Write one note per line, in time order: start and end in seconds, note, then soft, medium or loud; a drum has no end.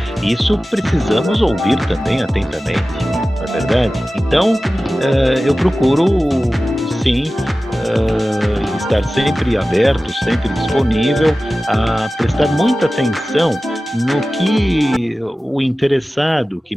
0.00 7.02 E5 medium
0.00 7.02 E6 medium
0.05 0.15 G3 medium
0.05 0.15 A#3 medium
0.05 0.15 D4 medium
0.05 0.15 F4 medium
0.05 closed hi-hat soft
0.05 shaker soft
0.16 0.26 A#1 medium
0.16 open hi-hat medium
0.29 closed hi-hat soft
0.29 shaker medium
0.39 0.51 A3 medium
0.39 0.51 C4 medium
0.39 0.51 E4 medium
0.39 0.51 G4 loud
0.39 muted slap bass stroke soft
0.39 kick loud
0.39 closed hi-hat medium
0.39 shaker medium
0.53 0.61 A1 medium
0.53 closed hi-hat medium
0.53 shaker soft
0.64 open hi-hat loud
0.77 shaker medium
0.87 1.20 G#3 medium
0.87 1.21 C4 medium
0.87 1.21 D4 medium
0.87 1.21 G4 medium
0.87 kick loud
0.87 clap loud
0.87 closed hi-hat medium
0.87 shaker medium
1.00 1.08 A1 medium
1.00 closed hi-hat medium
1.00 shaker soft
1.11 1.20 F2 medium
1.11 open hi-hat medium
1.23 1.55 G#3 loud
1.23 1.55 C4 medium
1.23 1.56 D4 medium
1.23 1.56 A#4 loud
1.23 shaker medium
1.34 kick loud
1.34 closed hi-hat medium
1.34 shaker soft
1.47 closed hi-hat soft
1.47 shaker soft
1.58 1.75 G#3 medium
1.58 1.75 C4 medium
1.58 1.75 D4 medium
1.58 1.75 G4 medium
1.58 open hi-hat loud
1.71 1.79 F2 medium
1.71 shaker medium
1.81 1.91 D3 medium
1.81 kick loud
1.81 clap loud
1.81 closed hi-hat medium
1.81 shaker medium
1.94 2.04 G#3 medium
1.94 2.04 C4 medium
1.94 2.04 D4 medium
1.94 2.04 G4 medium
1.94 closed hi-hat soft
1.94 shaker soft
2.05 2.15 A#1 medium
2.05 open hi-hat medium
2.18 closed hi-hat soft
2.18 shaker medium
2.28 2.40 A3 medium
2.28 2.40 C4 medium
2.28 2.40 D4 medium
2.28 2.40 E4 loud
2.28 kick loud
2.28 closed hi-hat medium
2.28 shaker soft
2.42 2.50 D2 medium
2.42 closed hi-hat medium
2.42 shaker soft
2.52 open hi-hat loud
2.65 2.82 A#1 medium
2.65 shaker medium
2.76 3.09 A3 medium
2.76 3.09 C4 medium
2.76 3.10 D4 medium
2.76 3.10 E4 medium
2.76 kick loud
2.76 clap loud
2.76 closed hi-hat medium
2.76 shaker medium
2.89 2.97 D2 medium
2.89 closed hi-hat medium
2.89 shaker soft
3.00 3.09 A#1 medium
3.00 open hi-hat medium
3.12 3.21 A#1 medium
3.12 3.44 G3 medium
3.12 3.44 A#3 medium
3.12 3.45 D4 medium
3.12 3.45 A4 loud
3.12 shaker medium
3.23 kick loud
3.23 closed hi-hat medium
3.23 shaker soft
3.36 closed hi-hat soft
3.36 shaker soft
3.47 3.64 G3 medium
3.47 3.64 A#3 medium
3.47 3.64 D4 medium
3.47 3.64 F4 medium
3.47 open hi-hat loud
3.60 3.68 C2 loud
3.60 shaker medium
3.70 3.80 A2 medium
3.70 kick loud
3.70 clap loud
3.70 closed hi-hat medium
3.70 shaker medium
3.83 3.92 G3 medium
3.83 3.93 A#3 medium
3.83 3.93 D4 medium
3.83 3.93 F4 medium
3.83 closed hi-hat soft
3.83 shaker soft
3.94 4.04 A#1 medium
3.94 open hi-hat medium
4.07 closed hi-hat soft
4.07 shaker medium
4.18 4.29 A3 medium
4.18 4.29 C4 medium
4.18 4.29 E4 medium
4.18 4.29 G4 loud
4.18 muted slap bass stroke soft
4.18 kick loud
4.18 closed hi-hat medium
4.18 shaker soft
4.31 4.39 A1 medium
4.31 closed hi-hat soft
4.31 shaker soft
4.42 open hi-hat loud
4.55 shaker medium
4.65 4.98 G#3 medium
4.65 4.98 C4 medium
4.65 4.99 D4 medium
4.65 4.99 G4 medium
4.65 kick loud
4.65 clap loud
4.65 closed hi-hat medium
4.65 shaker medium
4.78 4.86 A1 loud
4.78 closed hi-hat soft
4.78 shaker soft
4.89 4.98 F2 medium
4.89 open hi-hat medium
5.01 5.33 G#3 loud
5.01 5.33 C4 medium
5.01 5.33 D4 medium
5.01 5.34 A#4 loud
5.01 shaker medium
5.12 kick loud
5.12 closed hi-hat medium
5.12 shaker medium
5.25 clap soft
5.25 closed hi-hat soft
5.25 shaker soft
5.36 5.53 G#3 medium
5.36 5.53 C4 medium
5.36 5.53 D4 medium
5.36 5.53 G4 medium
5.36 open hi-hat loud
5.49 5.57 F2 medium
5.49 shaker medium
5.59 5.69 D3 medium
5.59 kick loud
5.59 clap loud
5.59 closed hi-hat medium
5.59 shaker medium
5.72 5.81 G#3 medium
5.72 5.82 C4 medium
5.72 5.82 D4 medium
5.72 5.82 G4 medium
5.72 closed hi-hat soft
5.72 shaker soft
5.83 5.93 A#1 medium
5.83 open hi-hat medium
5.96 closed hi-hat soft
5.96 shaker medium
6.06 6.18 A3 medium
6.06 6.18 C4 medium
6.06 6.18 D4 medium
6.06 6.18 E4 loud
6.06 kick loud
6.06 closed hi-hat medium
6.06 shaker soft
6.20 muted slap bass stroke soft
6.20 closed hi-hat soft
6.20 shaker soft
6.31 6.40 F2 medium
6.31 open hi-hat loud
6.43 6.51 A#1 medium
6.43 kick medium
6.43 shaker medium
6.54 7.00 A3 medium
6.54 7.00 C4 medium
6.54 7.00 D4 medium
6.54 7.00 E4 medium
6.54 kick loud
6.54 clap loud
6.54 closed hi-hat medium
6.54 shaker medium
6.67 closed hi-hat soft
6.67 shaker soft
6.78 muted slap bass stroke soft
6.78 open hi-hat medium
6.91 6.99 A#2 medium
6.91 closed hi-hat soft
6.91 shaker medium
7.01 14.56 G5 medium
7.01 14.56 G6 medium
7.01 kick loud
7.01 closed hi-hat medium
7.01 shaker medium
7.14 closed hi-hat soft
7.14 shaker soft
7.24 7.42 G3 medium
7.24 7.42 A#3 medium
7.24 7.42 D4 medium
7.24 7.42 F4 medium
7.24 open hi-hat loud
7.38 7.46 C2 medium
7.38 shaker medium
7.48 7.58 A2 medium
7.48 kick loud
7.48 clap loud
7.48 closed hi-hat medium
7.48 shaker medium
7.61 7.70 G3 medium
7.61 7.71 A#3 medium
7.61 7.71 D4 medium
7.61 7.71 F4 medium
7.61 closed hi-hat soft
7.61 shaker soft
7.72 7.82 A#1 medium
7.72 open hi-hat medium
7.85 closed hi-hat soft
7.85 shaker medium
7.95 8.07 A3 medium
7.95 8.07 C4 medium
7.95 8.07 E4 medium
7.95 8.07 G4 loud
7.95 finger snap medium
7.95 muted slap bass stroke soft
7.95 kick loud
7.95 closed hi-hat medium
7.95 shaker medium
8.09 8.17 A1 medium
8.09 finger snap medium
8.09 closed hi-hat medium
8.09 shaker soft
8.19 open hi-hat loud
8.33 shaker medium
8.43 8.76 G#3 medium
8.43 8.76 C4 medium
8.43 8.76 D4 medium
8.43 8.77 G4 medium
8.43 kick loud
8.43 clap loud
8.43 closed hi-hat medium
8.43 shaker medium
8.56 8.64 A1 medium
8.56 closed hi-hat soft
8.56 shaker soft
8.67 8.76 F2 medium
8.67 open hi-hat medium
8.79 9.11 G#3 loud
8.79 9.11 C4 medium
8.79 9.11 D4 medium
8.79 9.12 A#4 loud
8.79 shaker medium
8.90 kick loud
8.90 closed hi-hat medium
8.90 shaker medium
9.03 closed hi-hat soft
9.03 shaker soft
9.14 9.31 G#3 medium
9.14 9.31 C4 medium
9.14 9.31 D4 medium
9.14 9.31 G4 medium
9.14 open hi-hat loud
9.27 9.35 F2 medium
9.27 shaker medium
9.37 9.47 D3 medium
9.37 kick loud
9.37 clap loud
9.37 closed hi-hat medium
9.37 shaker medium
9.50 9.60 G#3 medium
9.50 9.60 C4 medium
9.50 9.60 D4 medium
9.50 9.60 G4 medium
9.50 closed hi-hat soft
9.50 shaker soft
9.61 9.71 A#1 medium
9.61 open hi-hat medium
9.74 closed hi-hat soft
9.74 shaker medium
9.84 9.96 A3 medium
9.84 9.96 C4 medium
9.84 9.96 D4 medium
9.84 9.96 E4 loud
9.84 kick loud
9.84 closed hi-hat medium
9.84 shaker medium
9.98 10.06 D2 medium
9.98 closed hi-hat medium
9.98 shaker soft
10.08 open hi-hat loud
10.21 10.38 A#1 medium
10.21 shaker medium
10.31 10.65 A3 medium
10.31 10.65 C4 medium
10.31 10.65 D4 medium
10.31 10.66 E4 medium
10.31 kick loud
10.31 clap loud
10.31 closed hi-hat medium
10.31 shaker medium
10.45 10.53 D2 medium
10.45 closed hi-hat soft
10.45 shaker soft
10.56 10.65 A#1 medium
10.56 open hi-hat medium
10.68 10.77 A#1 medium
10.68 11.00 G3 medium
10.68 11.00 A#3 medium
10.68 11.00 D4 medium
10.68 11.01 A4 loud
10.68 finger snap medium
10.68 shaker medium
10.79 kick loud
10.79 closed hi-hat medium
10.79 shaker medium
10.92 closed hi-hat soft
10.92 shaker soft
11.03 11.20 G3 medium
11.03 11.20 A#3 medium
11.03 11.20 D4 medium
11.03 11.20 F4 medium
11.03 open hi-hat medium
11.16 11.24 C2 medium
11.16 shaker medium
11.26 11.36 A2 medium
11.26 kick loud
11.26 clap loud
11.26 closed hi-hat medium
11.26 shaker medium
11.39 11.49 G3 medium
11.39 11.49 A#3 medium
11.39 11.49 D4 medium
11.39 11.49 F4 medium
11.39 closed hi-hat medium
11.39 shaker soft
11.50 11.60 A#1 medium
11.50 open hi-hat medium
11.63 closed hi-hat soft
11.63 shaker medium
11.73 11.85 A3 medium
11.73 11.85 C4 medium
11.73 11.85 E4 medium
11.73 11.85 G4 loud
11.73 finger snap medium
11.73 muted slap bass stroke soft
11.73 kick loud
11.73 closed hi-hat medium
11.73 shaker medium
11.87 11.95 A1 loud
11.87 finger snap medium
11.87 closed hi-hat medium
11.87 shaker soft
11.98 open hi-hat loud
12.11 shaker medium
12.21 12.54 G#3 medium
12.21 12.54 C4 medium
12.21 12.55 D4 medium
12.21 12.55 G4 medium
12.21 kick loud
12.21 clap loud
12.21 closed hi-hat medium
12.21 shaker medium
12.34 12.42 A1 loud
12.34 closed hi-hat medium
12.34 shaker soft
12.45 12.54 F2 medium
12.45 open hi-hat medium
12.57 12.89 G#3 medium
12.57 12.89 C4 medium
12.57 12.89 D4 medium
12.57 12.90 A#4 loud
12.57 shaker medium
12.68 closed hi-hat medium
12.68 shaker medium
12.81 clap soft
12.81 closed hi-hat medium
12.81 shaker soft
12.91 13.09 G#3 medium
12.91 13.09 C4 medium
12.91 13.09 D4 medium
12.91 13.09 G4 medium
12.91 open hi-hat loud
13.05 closed hi-hat soft
13.05 shaker medium
13.15 clap loud
13.15 closed hi-hat medium
13.15 shaker medium
13.28 13.37 G#3 medium
13.28 13.38 C4 medium
13.28 13.38 D4 medium
13.28 13.38 G4 medium
13.28 closed hi-hat soft
13.28 shaker soft
13.39 open hi-hat medium
13.52 closed hi-hat soft
13.52 shaker medium
13.62 13.74 A3 loud
13.62 13.74 C4 medium
13.62 13.74 D4 medium
13.62 13.74 E4 loud
13.62 closed hi-hat medium
13.62 shaker medium
13.75 closed hi-hat medium
13.75 shaker soft
13.86 open hi-hat medium
13.99 shaker medium
14.10 14.43 A3 medium
14.10 14.43 C4 medium
14.10 14.43 D4 medium
14.10 14.44 E4 medium
14.10 clap loud
14.10 closed hi-hat medium
14.10 shaker medium
14.23 finger snap medium
14.23 closed hi-hat medium
14.23 shaker soft
14.34 open hi-hat medium
14.46 14.78 G3 loud
14.46 14.78 A#3 medium
14.46 14.78 D4 medium
14.46 14.78 A4 loud
14.46 finger snap medium
14.46 closed hi-hat soft
14.46 shaker medium
14.57 14.97 G5 medium
14.57 14.97 G6 medium
14.57 kick loud
14.57 closed hi-hat medium
14.57 shaker medium
14.70 closed hi-hat medium
14.70 shaker soft
14.80 14.97 G3 medium
14.80 14.97 A#3 medium
14.80 14.97 D4 medium
14.80 14.97 F4 medium
14.80 open hi-hat loud
14.93 14.97 C2 loud
14.93 14.97 A4 medium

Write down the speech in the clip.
isso precisamos ouvir também atentamente não é verdade? Então, uhum. uh, eu procuro, sim, uh, estar sempre aberto, sempre disponível a prestar muita atenção no que o interessado que